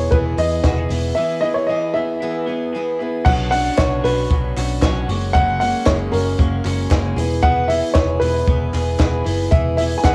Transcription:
Already playing: E3 B3 E4 G#4 C#5
0.11 E1 E3 B3 E4 G#4 B4, kick, closed hi-hat
0.37 E2 B3 E4 G#4 D#5, open hi-hat
0.64 E1 E3 B3 E4 F#4 G#4, kick, snare, closed hi-hat
0.78 G#4
0.89 E1 B3 E4 G#4, open hi-hat
1.15 E3 B3 E4 G#4 E5
1.41 B3 E4 G#4 D#5
1.54 C#5
1.67 E3 B3 E4 G#4 D#5
1.94 B3 E4 G#4 E5
2.22 E3 B3 E4 G#4
2.47 B3 E4 G#4
2.73 E3 B3 E4 G#4
2.77 G#4
3.00 B3 E4 G#4
3.25 B1 B2 F#3 C#4 D4 F#4 F#5, kick, crash
3.51 C#4 D4 F#4 F#5, open hi-hat
3.78 B1 B2 F#3 C#4 D4 F#4 C#5, kick, snare, clap, closed hi-hat
4.04 B1 C#4 D4 F#4 B4 C#5, open hi-hat
4.30 B1 F#3 B3 C#4 D4 F#4, kick, closed hi-hat
4.57 B1 C#4 D4 F#4, clap, open hi-hat
4.82 B1 B2 F#3 C#4 D4 F#4 C#5, kick, snare, clap
5.08 F#1 F#3 G#3 A#3 C#4 F#4, open hi-hat
5.33 F#2 C#3 F#3 G#3 A#3 C#4 F#4 F#5, kick, closed hi-hat
5.60 G#3 A#3 C#4 F#4 F#5, open hi-hat
5.86 F#1 F#2 C#3 G#3 A#3 C#4 F#4 C#5, kick, snare, clap
6.12 F#1 G#3 A#3 C#4 F#4 G#4 A#4, open hi-hat
6.38 F#1 G#3 A#3 C#4 F#4, kick, closed hi-hat
6.65 F#1 G#3 A#3 C#4 F#4, clap, open hi-hat
6.90 F#1 F#2 C#3 G#3 A#3 C#4 F#4 G#4, kick, snare, clap
7.16 E1 E3 B3 E4 G#4, open hi-hat
7.42 E3 B3 E4 G#4 F#5, kick, closed hi-hat
7.68 B3 E4 G#4 E5, open hi-hat
7.93 E1 E3 B3 E4 G#4 C#5, kick, snare, clap
8.20 E1 B3 E4 G#4 B4, open hi-hat
8.47 E1 E3 B3 E4 G#4, kick, closed hi-hat
8.73 E1 B3 E4 G#4, clap, open hi-hat
8.98 E1 E3 B3 E4 G#4 B4, kick, snare, clap, closed hi-hat
9.24 F#1 B3 E4 G#4, open hi-hat
9.51 E1 E3 B3 E4 G#4 E5, kick, closed hi-hat
9.77 B3 E4 G#4 E5, open hi-hat
9.98 G#5
10.03 E1 E3 B3 E4 G#4 F#5, kick, snare, clap, closed hi-hat

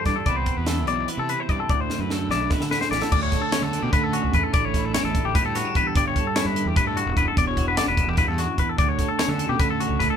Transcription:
Already playing: G2 E3 A4
0.06 G2 D4 D5, kick, snare, closed hi-hat
0.16 A4
0.26 C2 C3 E3 B3 C4 E4 D5, kick, closed hi-hat
0.36 C5
0.46 kick, closed hi-hat
0.57 E2 B4
0.66 E3 A4, snare, closed hi-hat
0.86 B1 C4 D5, closed hi-hat
1.08 E4 B4, closed hi-hat
1.17 C3 A4
1.28 C3 B4, closed hi-hat
1.40 C5
1.49 G2 C4 D5, kick, closed hi-hat
1.60 A4
1.69 D2 D5, kick, closed hi-hat
1.81 C5
1.90 snare
1.99 F#2 B4
2.10 D3 A4, snare
2.29 B1 E4 D5, snare
2.50 E4 B4, kick, snare
2.60 D3 F#4 A4, snare
2.71 A2 B4, snare
2.81 C5, snare
2.91 A1 E4 D5, snare
3.02 A4, snare
3.12 D2 D5, kick, crash
3.23 C#5
3.32 A4, kick, snare, closed hi-hat
3.42 A4
3.52 C#4 C#5, snare, closed hi-hat
3.62 D3 A4
3.73 D3, closed hi-hat
3.82 B2 G4
3.93 D3 A3 B4, kick, closed hi-hat
4.04 A4
4.13 C#4 F#4, closed hi-hat
4.24 C#2
4.33 E2 A2 A3 B4, kick, closed hi-hat
4.43 A4
4.54 A1 A2 D5, kick, closed hi-hat
4.65 C#5
4.74 E4, kick, snare, closed hi-hat
4.85 A4
4.94 D4 C#5, snare, closed hi-hat
5.04 A1 A4
5.14 D3, kick, closed hi-hat
5.24 A1 G4
5.35 A2 G3 B4, kick, closed hi-hat
5.44 A2 A4
5.54 B3 F#4, snare, closed hi-hat
5.65 D4
5.75 E2 G3 B4, kick, closed hi-hat
5.87 A4
5.95 G1 G2 D5, kick, closed hi-hat
6.07 C#5
6.16 A4, kick, closed hi-hat
6.27 A4
6.36 E4 C#5, snare, closed hi-hat
6.45 G2 B4
6.56 D3, closed hi-hat
6.65 E2 G4
6.76 G2 A2 B4, kick, closed hi-hat
6.87 A4
6.96 G2 F#4, closed hi-hat
7.06 E1
7.17 E1 F#2 B4, kick, closed hi-hat
7.28 A4
7.36 E1 E2 D5, kick, closed hi-hat
7.47 C#5
7.57 F#4, kick, closed hi-hat
7.68 B4
7.77 D4 D5, snare, closed hi-hat
7.87 E1 B4
7.97 E3, kick, closed hi-hat
8.08 E1 G4
8.17 E2 G2 B4, kick, snare, closed hi-hat
8.27 E2 A4
8.38 F#2 F#4, snare, closed hi-hat
8.58 E2 B4, kick, closed hi-hat
8.69 A4
8.78 D2 D5, kick, closed hi-hat
8.88 C#5
8.99 A4, kick, snare, closed hi-hat
9.08 A4
9.19 C#4 C#5, snare, closed hi-hat
9.28 D3 A4
9.39 D3, closed hi-hat
9.49 B2 G4
9.59 D3 A3 B4, kick, closed hi-hat
9.70 A4
9.80 C#4 F#4, closed hi-hat
9.89 C#2
9.99 C#2 A2 A3 B4, kick, snare, closed hi-hat
10.10 A4

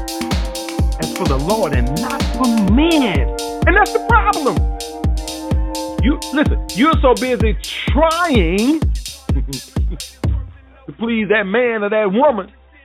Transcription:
Already playing: E4 C5 G5 A#5
0.08 open hi-hat, tambourine
0.20 finger snap, closed hi-hat, tambourine, high conga
0.31 kick, snare, tambourine
0.45 closed hi-hat
0.55 D4, open hi-hat, tambourine
0.69 finger snap, open hi-hat, tambourine
0.78 kick, tambourine
0.89 A#4, closed hi-hat
1.02 open hi-hat, tambourine, high conga
1.09 F5
1.15 finger snap, closed hi-hat, tambourine
1.25 kick, snare
1.39 open hi-hat
1.50 A5, open hi-hat, tambourine, high conga
1.63 closed hi-hat, tambourine
1.73 kick, tambourine
1.87 closed hi-hat
1.96 open hi-hat, tambourine, high conga
2.10 finger snap, closed hi-hat, tambourine
2.20 kick, snare
2.34 closed hi-hat, high conga
2.44 open hi-hat, tambourine
2.58 finger snap, closed hi-hat, tambourine
2.68 kick
2.91 open hi-hat
3.15 kick
3.39 open hi-hat
3.54 G5
3.62 kick
3.86 open hi-hat
4.09 kick
4.33 open hi-hat
4.46 open hi-hat
4.57 D#4, kick
4.80 open hi-hat
4.98 C5
5.04 A5, kick
5.17 open hi-hat
5.28 open hi-hat
5.51 kick
5.75 open hi-hat
5.98 kick
6.22 open hi-hat
6.46 kick
6.69 open hi-hat
6.93 kick
7.17 open hi-hat
7.40 kick
7.64 open hi-hat
7.87 kick
8.11 open hi-hat
8.24 open hi-hat
8.35 kick
8.58 open hi-hat
8.82 kick
8.95 open hi-hat
9.06 open hi-hat
9.29 kick
9.53 open hi-hat
9.76 kick
10.00 open hi-hat
10.24 kick, floor tom

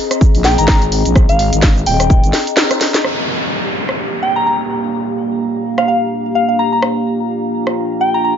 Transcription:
Already playing: C4 G#4 D#5 A#5
0.11 cross-stick, closed hi-hat, shaker
0.21 kick, shaker
0.35 A#1, open hi-hat, shaker
0.44 G5, snare, open hi-hat
0.58 G#1 A#5, closed hi-hat, shaker
0.68 kick, snare, shaker
0.82 closed hi-hat, shaker
0.92 open hi-hat
1.05 A#1, closed hi-hat, shaker
1.16 kick, cross-stick, shaker
1.29 G#1 F5, closed hi-hat, shaker
1.39 open hi-hat
1.53 G#1, closed hi-hat, shaker
1.62 kick, snare, shaker
1.77 shaker
1.86 D#1 G5, open hi-hat
2.00 cross-stick, closed hi-hat, shaker
2.10 kick, shaker
2.24 G#1, closed hi-hat, shaker
2.33 snare, open hi-hat
2.47 closed hi-hat, shaker
2.57 snare, shaker
2.71 cross-stick, closed hi-hat, shaker
2.81 snare, open hi-hat
2.94 snare, closed hi-hat, shaker
3.04 A#3 D4 G4 F5, cross-stick, downlifter
3.14 G4
3.55 F5
3.89 cross-stick
4.23 G5
4.36 A#5
4.46 A#5
5.78 F5, cross-stick
5.88 F5
6.35 F5
6.49 F5
6.59 A#5
6.72 A#5
6.82 F4, cross-stick
7.67 cross-stick
8.01 G5
8.14 A#5
8.24 A#5

